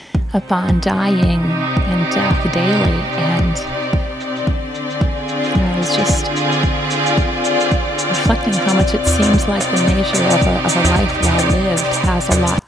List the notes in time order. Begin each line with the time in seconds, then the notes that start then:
0.15 C3, kick
0.29 C4
0.42 cabasa
0.50 D#4
0.58 cabasa
0.69 kick
0.96 cabasa
1.12 cabasa
1.23 G4, kick
1.50 cabasa
1.66 cabasa
1.71 D5
1.77 kick
2.04 cabasa
2.20 cabasa
2.31 kick, cabasa
2.58 cabasa
2.74 cabasa
2.85 kick, cabasa
3.12 cabasa
3.28 cabasa
3.39 kick, cabasa
3.66 cabasa
3.82 cabasa
3.93 kick, cabasa
4.20 cabasa
4.36 cabasa
4.47 D3, kick, cabasa
4.75 cabasa
4.90 cabasa
4.98 G#4, kick, cabasa
5.17 F4
5.28 cabasa
5.44 cabasa
5.55 kick, cabasa
5.82 cabasa
5.98 cabasa
6.09 kick, cabasa
6.36 cabasa
6.52 cabasa
6.63 kick, cabasa
6.90 cabasa
7.06 cabasa
7.18 kick, cabasa
7.44 cabasa
7.60 cabasa
7.71 kick, cabasa
7.99 cabasa
8.14 cabasa
8.26 kick, cabasa
8.53 cabasa
8.68 cabasa
8.80 C3, kick, cabasa
8.99 D#4
9.07 darbuka dum, cabasa
9.22 darbuka ka, darbuka tek, cabasa
9.34 kick, cabasa
9.49 G4
9.61 darbuka tek, cabasa
9.76 cabasa
9.88 kick, darbuka tek, cabasa
10.13 darbuka tek, cabasa
10.30 cabasa
10.42 kick, cabasa
10.57 darbuka ka
10.69 cabasa
10.85 darbuka ka, darbuka tek, darbuka dum, cabasa
10.96 kick, cabasa
11.23 darbuka dum, cabasa
11.39 darbuka ka, darbuka tek, cabasa
11.50 kick, cabasa
11.77 darbuka tek, cabasa
11.93 cabasa
12.04 kick, cabasa
12.31 darbuka tek, darbuka dum, cabasa
12.47 cabasa